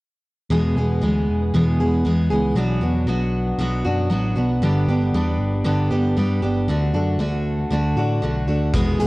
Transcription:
0.50 0.72 E1 medium
0.50 1.02 E2 medium
0.50 1.02 B2 medium
0.50 0.77 E3 medium
0.50 0.77 G#3 medium
0.50 0.77 B3 medium
0.50 0.75 G#4 medium
0.76 0.98 E1 medium
0.76 1.00 E3 soft
0.76 1.01 G#3 medium
0.76 1.03 B3 medium
0.76 1.02 G#4 medium
1.01 1.23 D2 medium
1.01 1.53 E3 medium
1.01 1.53 G#3 medium
1.01 1.55 B3 medium
1.01 1.54 G#4 medium
1.29 1.50 E1 medium
1.53 1.75 E1 medium
1.53 2.05 E2 medium
1.53 2.05 B2 medium
1.53 1.81 E3 medium
1.53 1.80 G#3 medium
1.53 1.80 B3 medium
1.53 1.79 G#4 medium
1.79 2.01 E1 medium
1.79 2.04 E3 soft
1.79 2.04 G#3 soft
1.79 2.06 B3 medium
1.79 2.05 G#4 medium
2.05 2.27 E2 medium
2.05 2.32 E3 medium
2.05 2.31 G#3 medium
2.05 2.31 B3 medium
2.05 2.29 G#4 medium
2.30 2.52 C#2 medium
2.30 2.56 E3 soft
2.30 2.55 G#3 medium
2.30 2.57 B3 medium
2.30 2.55 G#4 medium
2.55 2.77 B1 medium
2.55 3.07 B2 medium
2.55 3.06 F#3 medium
2.55 2.83 B3 medium
2.55 2.82 D4 medium
2.55 2.80 F#4 medium
2.81 3.04 E2 medium
2.81 3.07 B3 soft
2.81 3.08 D4 soft
2.81 3.08 F#4 medium
3.06 3.51 B1 medium
3.06 3.58 F#3 medium
3.06 3.59 B3 medium
3.06 3.60 D4 medium
3.06 3.60 F#4 medium
3.58 3.80 B1 medium
3.58 4.10 B2 medium
3.58 4.08 F#3 medium
3.58 3.86 B3 medium
3.58 3.85 D4 medium
3.58 3.83 F#4 medium
3.84 4.07 F#2 medium
3.84 4.10 B3 soft
3.84 4.10 D4 medium
3.84 4.11 F#4 medium
4.10 4.33 A1 medium
4.10 4.60 F#3 medium
4.10 4.37 B3 medium
4.10 4.36 D4 medium
4.10 4.34 F#4 medium
4.35 4.58 B1 medium
4.35 4.61 B3 medium
4.35 4.63 D4 medium
4.35 4.60 F#4 medium
4.62 4.84 G1 medium
4.62 5.13 G2 medium
4.62 5.14 D3 medium
4.62 4.89 G3 medium
4.62 4.89 B3 medium
4.62 4.89 D4 medium
4.62 4.87 G4 medium
4.88 5.10 G1 medium
4.88 5.13 G3 soft
4.88 5.13 B3 medium
4.88 5.15 D4 medium
4.88 5.15 G4 medium
5.13 5.35 E2 medium
5.13 5.64 G3 medium
5.13 5.64 B3 medium
5.13 5.65 D4 medium
5.13 5.65 G4 medium
5.38 5.61 G1 medium
5.64 5.87 G1 medium
5.64 6.16 G2 medium
5.64 6.16 D3 medium
5.64 5.92 G3 medium
5.64 5.91 B3 medium
5.64 5.91 D4 medium
5.64 5.89 G4 medium
5.91 6.13 G1 medium
5.91 6.16 G3 soft
5.91 6.16 B3 medium
5.91 6.17 D4 medium
5.91 6.18 G4 medium
6.17 6.39 G2 medium
6.17 6.43 G3 medium
6.17 6.43 B3 medium
6.17 6.42 D4 medium
6.17 6.41 G4 medium
6.42 6.64 G1 medium
6.42 6.68 G3 medium
6.42 6.67 B3 soft
6.42 6.67 D4 medium
6.42 6.67 G4 medium
6.68 6.90 D2 medium
6.68 7.18 D3 medium
6.68 6.95 A3 medium
6.68 6.93 D4 medium
6.68 6.93 F#4 medium
6.93 7.16 F#2 medium
6.93 7.19 A3 soft
6.93 7.19 D4 medium
6.93 7.20 F#4 medium
7.19 7.63 D2 medium
7.19 7.69 D3 medium
7.19 7.70 A3 medium
7.19 7.72 D4 medium
7.19 7.72 F#4 medium
7.70 7.93 D2 medium
7.70 8.21 D3 medium
7.70 7.98 A3 medium
7.70 7.97 D4 medium
7.70 7.95 F#4 medium
7.96 8.18 A2 medium
7.96 8.22 A3 soft
7.96 8.22 D4 medium
7.96 8.23 F#4 medium
8.22 8.44 B1 medium
8.22 8.72 D3 medium
8.22 8.48 A3 medium
8.22 8.48 D4 medium
8.22 8.46 F#4 medium
8.47 8.69 D2 medium
8.47 8.73 A3 soft
8.47 8.73 D4 medium
8.47 8.72 F#4 medium
8.74 8.96 E1 medium
8.74 9.06 E2 medium
8.74 9.06 B2 medium
8.74 9.00 E3 medium
8.74 9.00 G#3 medium
8.74 9.00 B3 medium
8.74 8.98 G#4 medium
8.74 kick loud
8.74 closed hi-hat medium
8.98 9.06 E1 medium
8.98 9.06 E3 soft
8.98 9.06 G#3 medium
8.98 9.06 B3 medium
8.98 9.06 G#4 medium
8.98 closed hi-hat soft

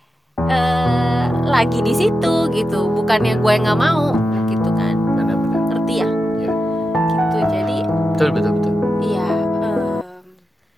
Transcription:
0.38 4.09 E2 soft
0.85 2.68 B2 soft
1.32 3.15 E3 soft
1.79 2.72 G#3 soft
2.26 4.09 B3 soft
2.73 4.09 G#3 soft
3.20 4.11 B2 soft
3.67 4.12 E3 soft
4.14 7.37 A2 soft
4.60 6.43 E3 soft
5.07 6.90 C#4 soft
5.54 6.47 E4 soft
6.01 7.37 A4 soft
6.48 7.39 E4 soft
6.95 7.40 E3 soft
6.95 7.16 A5 medium
7.18 7.40 F#5 soft
7.42 10.01 G#2 soft
7.42 7.85 E5 medium
7.89 9.72 E3 soft
8.36 10.01 G#3 soft
8.82 9.75 B3 soft
9.29 10.01 E4 soft
9.76 10.01 B3 soft

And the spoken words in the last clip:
eh lagi di situ gitu. Bukannya Ya. gue nggak mau begitu kan. Benar-benar. Ngerti ya? Ya. gitu. Jadi betul betul betul. Iya em,